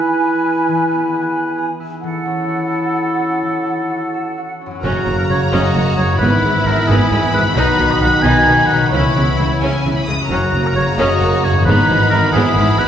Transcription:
Already playing: E3 B3 E4 G#4 B4 G#5
0.01 B4
0.24 G#4
0.46 E4
0.68 E3
0.91 B3
1.14 G#4
1.36 B4
1.58 G#4
1.80 E4
2.02 E3 E4 A4 F#5
2.26 C#4
2.48 F#4
2.72 A4
2.96 F#4
3.19 C#4
3.42 E3
3.66 E4
3.89 F#4
4.14 A4
4.37 F#4
4.61 C#4
4.66 F#2
4.71 C#4
4.75 F#4
4.80 F#1 F#4 A#4
4.84 F#2 C#3 A#3 C#4 F#4 A#5
5.07 F#1 F#2 A#3
5.18 A#4
5.30 F#1 F#2 F#3 C#5
5.52 F#1 F#2 C#4 F#4 D#5
5.75 F#1 F#2 A#3
5.97 F#1 F#2 F#3 C#5
6.03 G#2
6.08 B3
6.12 E4
6.17 G#1 B3 E4 B4 B5
6.22 G#2 E3 B3 E4
6.43 G#1 G#2 G#3
6.65 G#1 G#2 E3 A#4
6.88 G#1 G#2 B3 G#4
7.11 G#1 G#2 G#3
7.33 G#1 G#2 E3 B4
7.39 B2
7.43 D#4
7.48 F#4
7.52 B2 B4
7.57 B1 D#3 D#4 F#4 B4
7.78 B1 B2 B3
7.91 D#5
8.00 B1 B2 F#3 F#5
8.22 B1 B2 D#4 G#5
8.47 B1 B2 B3
8.67 B1 B2 F#3 F#5
8.75 C#3
8.79 C#4
8.84 E4
8.88 B4 C#5
8.92 C#2 C#3 E3 B3 C#4 E4 B5
9.16 C#2 C#3 B3
9.39 C#2 C#3 G#3
9.61 C#2 C#3 C#4 G#5
9.84 C#2 C#3 B3
9.96 B5
10.05 C#2 C#3 G#3 D#6
10.12 F#2
10.17 C#4
10.21 F#4
10.26 F#2 A#4
10.30 F#1 C#3 A#3 C#4 F#4 A#5
10.53 F#1 F#2 A#3
10.66 A#4
10.75 F#1 F#2 F#3 C#5
10.98 F#1 F#2 C#4 F#4 D#5
11.20 F#1 F#2 A#3
11.43 F#1 F#2 F#3 C#5
11.49 G#2
11.54 B3
11.58 E3
11.63 G#1 B4
11.67 G#2 E3 B3 D#4 B5
11.89 G#1 G#2 G#3
12.10 G#1 G#2 E3 A#4
12.32 G#1 G#2 B3 E4 G#4
12.56 G#1 G#2 G#3
12.79 G#1 G#2 E3 B4

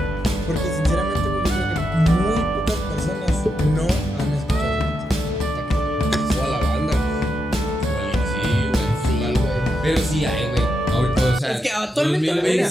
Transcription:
Already playing: G1 G2 G3 B3 D4 A4 B4
0.25 G3 B3 D4 A4, kick, snare, floor tom, tambourine
0.42 tambourine
0.54 B3 D4 A4 C#5, floor tom, tambourine
0.84 G3 B3 D4 A4, kick, floor tom
0.89 D5
1.15 G1 B3 D4 A4, floor tom, tambourine
1.45 G2 G3 B3 D4 A4, kick, snare, floor tom, tambourine
1.49 F#5
1.76 G1 B3 D4 A4 E5, floor tom, tambourine
1.92 tambourine
2.06 G1 G2 G3 B3 D4 F#4 A4 D5, kick, floor tom, tambourine
2.37 D4 A4, floor tom
2.42 B3
2.67 G3 B3 D4 A4 B4, kick, snare, floor tom, tambourine
2.98 B3 D4 A4, floor tom, tambourine
3.15 tambourine
3.28 G3 B3 D4 A4, kick, floor tom, tambourine
3.44 tambourine
3.58 G1 D4 A4, floor tom, tambourine
3.63 B3
3.75 tambourine
3.89 G2 G3 B3 D4 A4, kick, snare, floor tom, tambourine
4.18 C#2 B3 D4 A4, floor tom, tambourine
4.36 tambourine
4.48 D2 D3 F#3 A3 D4 A4 E5, kick, floor tom, tambourine
4.80 A3 D4 A4, floor tom, tambourine
5.10 F#3 A3 D4 A4, kick, snare, floor tom, tambourine
5.27 tambourine
5.40 A3 D4 A4 D5, floor tom, tambourine
5.70 D3 F#3 A3 D5, kick, floor tom
5.74 D4 A4
6.01 D2 D4 A4, floor tom, tambourine
6.05 A3
6.30 D3 F#3 A3 D5, kick, snare, floor tom, tambourine
6.35 D4 A4
6.61 D2 A3 D4 A4, floor tom, tambourine
6.78 tambourine
6.92 D2 D3 F#3 A3 D4 F#4 A4 B4, kick, floor tom, tambourine
7.21 A3 D4 A4, floor tom, tambourine
7.51 F#3 A3 D4 A4, kick, snare, floor tom, tambourine
7.67 tambourine
7.83 A3 D4 A4 C#5, floor tom, tambourine
8.12 D3 F#3 A3 D4 A4 B4, kick, floor tom
8.42 D2 A3 D4 A4, floor tom, tambourine
8.74 D3 F#3 A3 D4 A4, kick, snare, floor tom, tambourine
9.05 D2 A3 D4 A4, floor tom, tambourine
9.22 tambourine
9.35 G1 G2 G3 B3 D4 A4 B4, kick, floor tom, tambourine
9.66 B3 D4 A4, floor tom, tambourine
9.96 G3 B3 D4 A4, kick, snare, floor tom, tambourine
10.12 tambourine
10.26 B3 D4 A4 C#5, floor tom, tambourine
10.57 G3 B3 D4 A4 D5, kick, floor tom
10.87 G1 D4 A4, floor tom, tambourine
11.17 G2 G3 B3 D4 A4 F#5, kick, snare, floor tom, tambourine

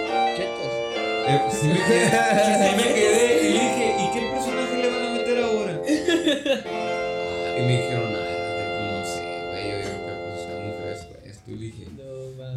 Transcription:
Already playing: A2
0.05 D4 F4 A#4
0.10 A#2 G5
0.26 E5
0.40 D5
0.91 C4 F4 C5
0.95 A2 F5
1.23 G5
1.51 A5
1.75 A#3 D4 D5
1.79 A#2 A#5
2.08 G5
2.61 G#3 F4 D5
2.65 B2
2.95 E5
3.11 G5
3.24 F5
3.49 A#3 E4 C5
3.54 C3 G5
4.18 E5
4.34 G5
4.45 F2 A3 F4 C5
4.50 F2 F5
6.65 F2 F3 F5
6.73 A3
6.80 F4
6.87 C5
6.94 F5

